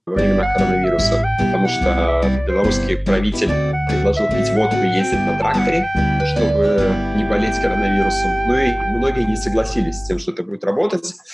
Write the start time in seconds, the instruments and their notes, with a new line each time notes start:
0.16 upright bass G1, steel-string acoustic guitar G3 B3 E4 G4, clarinet D5
0.43 clarinet F#5
0.58 upright bass G1, steel-string acoustic guitar G3 B3 E4 G4
0.84 clarinet E5
0.98 upright bass A1, steel-string acoustic guitar G3 B3 E4 G4
1.24 clarinet G5
1.38 upright bass B1, steel-string acoustic guitar G3 B3 E4 G4
1.65 steel-string acoustic guitar B3 E4 G4, clarinet F#5
1.81 upright bass C2, steel-string acoustic guitar C3 G3 B3 E4 G4
2.08 clarinet E5
2.22 steel-string acoustic guitar C3 G3 B3 E4 G4, clarinet D5
2.49 clarinet C5
2.63 upright bass G1, steel-string acoustic guitar C3 G3 B3 E4 G4
3.06 steel-string acoustic guitar C3 G3 B3 E4 G4
3.32 steel-string acoustic guitar B3 E4 G4
3.46 upright bass D2, steel-string acoustic guitar D3 A3 C4 F#4 A4, clarinet D5
3.73 clarinet F#5
3.89 steel-string acoustic guitar D3 A3 C4 F#4 A4
4.17 clarinet E5
4.29 upright bass A1, steel-string acoustic guitar D3 A3 C4 F#4 A4
4.57 clarinet F#5
4.71 steel-string acoustic guitar D3 A3 C4 F#4 A4
4.98 steel-string acoustic guitar C4 F#4 A4, clarinet G5
5.12 upright bass G1, steel-string acoustic guitar G3 B3 E4 G4
5.42 clarinet A5
5.54 steel-string acoustic guitar G3 B3 E4 G4
5.59 clarinet F#5
5.83 clarinet G5
5.95 upright bass D2, steel-string acoustic guitar G3 B3 E4 G4
6.20 steel-string acoustic guitar B4
6.36 steel-string acoustic guitar G3 B3 E4 G4 D5
6.64 steel-string acoustic guitar B3 E4 G4
6.77 upright bass G1, steel-string acoustic guitar G3 B3 E4 G4 D5, clarinet G5